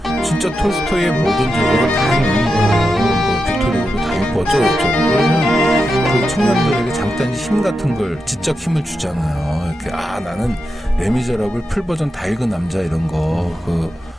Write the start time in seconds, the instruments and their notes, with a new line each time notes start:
0.05 cello D#3, viola A#3, violin G4 G5
0.17 viola G3, violin F4 F5
0.29 viola A#3, violin D#4 D#5
0.42 viola G3
0.53 viola D3, cello D#3, violin G#4 G#5
0.66 viola F3
0.70 violin G4 G5
0.78 viola D3
0.86 violin F4 F5
0.91 viola F3
1.02 cello D#3, viola A#3, violin D#4 D#5
1.14 viola G3
1.25 viola A#3, violin G4 G5
1.37 viola G3
1.49 cello D#3, viola A#3, violin F4 F5
1.62 viola G3
1.73 viola A#3
1.86 viola G3, violin D#4 D#5
1.97 cello C3, viola D#3, violin G4 G5
2.08 viola G3, violin F4 F5
2.22 viola D#3, violin D#4 D#5
2.34 viola G3
2.46 cello G#2, viola D#3, violin G#4 G#5
2.59 viola F3
2.72 viola D#3, violin F4 F5
2.85 viola F3
2.97 cello A#2, viola G3, violin G4 G5
3.10 viola D#3
3.22 viola G3
3.35 viola D#3
3.47 cello A#2, viola C4, violin D#4 D#5
3.59 violin F4 F5
3.72 viola A#3, violin D#4 D#5
3.85 violin F4 F5
3.97 cello D#3, viola A#3, violin G4 G5
4.09 viola G3, violin F4 F5
4.22 viola A#3, violin D#4 D#5
4.35 viola G3
4.45 viola D3, cello D#3, violin G#4 G#5
4.58 viola F3, violin G4
4.63 violin G5
4.71 viola D3
4.78 viola F3, violin F4 F5
4.94 cello D#3, viola A#3, violin D#4 D#5
5.08 viola G3
5.18 viola A#3, violin G4 G5
5.32 viola G3
5.41 cello D#3, viola A#3, violin F4 F5
5.55 viola G3
5.67 viola A#3
5.77 viola G3, violin D#4 D#5
5.88 cello C3, viola G3, violin G4 G5
6.02 viola D#3, violin F4
6.07 violin F5
6.15 viola G3
6.22 violin D#4 D#5
6.27 viola D#3
6.38 cello A#2, viola F3, violin G#4 G#5
6.51 viola D3, violin G4
6.56 violin G5
6.65 viola F3
6.72 violin F4 F5
6.76 viola D3
6.87 cello D#3, viola A#3, violin D#4 D#5
7.02 viola G3
7.14 viola A#3
7.27 viola G3
7.38 cello D#3, viola A#3
7.52 viola G3
7.65 viola A#3
7.77 viola G3
7.89 cello D#3, viola A#3, violin G4 G5
8.03 violin F5
8.13 cello D#3, viola A#3, violin G4 D#5
8.38 cello D#3, viola A#3, violin G4 A#5
8.56 violin G#5
8.62 cello D#3, viola A#3, violin G4
8.72 violin G5
8.86 cello D#3, viola A#3, violin G#4 F5
9.10 cello D#3, viola A#3, violin G#4 G#5
9.34 cello D#3, viola A#3, violin G#4 G5
9.58 cello D#3, viola A#3, violin G#4
9.72 violin F5
9.82 cello D#3, viola A#3, violin G4 G5
9.97 violin F5
10.07 cello D#3, viola A#3, violin G4 D#5
10.32 cello D#3, viola A#3, violin G4 G5
10.48 violin F5
10.57 cello D#3, viola A#3, violin G4
10.65 violin D#5
10.82 cello D#3, viola A#3, violin G#4 D5
11.09 cello D#3, viola A#3, violin G#4 F5
11.35 cello D#3, viola A#3, violin G#4 D#5
11.62 cello D#3, viola A#3, violin G#4
11.78 violin D5
11.91 cello D#3, viola A#3, violin G4 D#5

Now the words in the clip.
진짜 톨스토이의 모든 저작을 다 읽는 거예요. 뭐 빅토르 위고도 다 읽고 어쩌고저쩌고. 그러면 그 청년들에게 잠깐 힘 같은 걸 지적 힘을 주잖아요. 이렇게 아 나는 레미제라블 풀 버전 다 읽은 남자 이런 거. 그